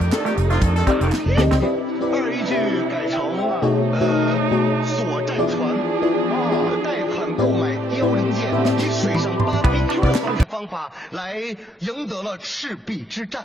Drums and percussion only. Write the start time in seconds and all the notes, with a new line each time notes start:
0.01 closed hi-hat
0.12 snare, clap
0.26 snare, closed hi-hat
0.37 closed hi-hat
0.50 snare, closed hi-hat
0.61 kick, closed hi-hat
0.76 closed hi-hat
0.87 kick, closed hi-hat
1.01 closed hi-hat
1.12 snare, clap
1.38 snare
1.51 snare
8.65 snare
8.78 snare
9.03 high tom
9.14 mid tom
9.40 floor tom
9.53 floor tom
9.65 kick, ride
9.90 ride
10.03 kick
10.15 snare, clap, ride
10.40 kick